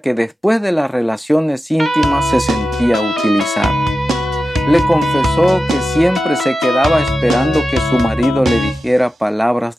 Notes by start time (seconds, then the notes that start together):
1.80 B4
2.03 C#2 E4, kick, closed hi-hat
2.26 closed hi-hat
2.49 F#4, snare, closed hi-hat
2.72 snare, closed hi-hat
2.94 E4 E5, closed hi-hat
3.17 D#5, snare, closed hi-hat
3.40 E4 C#5, closed hi-hat
3.62 C#2 D#4 B4, kick, closed hi-hat
3.87 C#2, kick, closed hi-hat
4.09 F#4, snare, closed hi-hat
4.32 closed hi-hat
4.55 C#2 D#4, kick, closed hi-hat
4.78 C#2, kick, closed hi-hat
5.01 C#2 D#4 B4, closed hi-hat
5.24 C#2 E4, kick, closed hi-hat
5.48 snare, closed hi-hat
5.69 F#4, snare, closed hi-hat
5.92 closed hi-hat
6.15 E4 F#5, closed hi-hat
6.38 E5, closed hi-hat
6.61 E4 D#5, closed hi-hat
6.84 C#2 E4 C#5, kick, closed hi-hat
7.07 C#2, kick, closed hi-hat
7.30 F#4, snare, closed hi-hat
7.54 snare, closed hi-hat
7.76 C#2 E4, kick, closed hi-hat
7.99 C#2, kick, closed hi-hat
8.23 C#2 E4, closed hi-hat
8.46 C#2 C#4 C#5, snare, floor tom, open hi-hat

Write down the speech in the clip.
que después de las relaciones íntimas se sentía utilizada. Le confesó que siempre se quedaba esperando que su marido le dijera palabras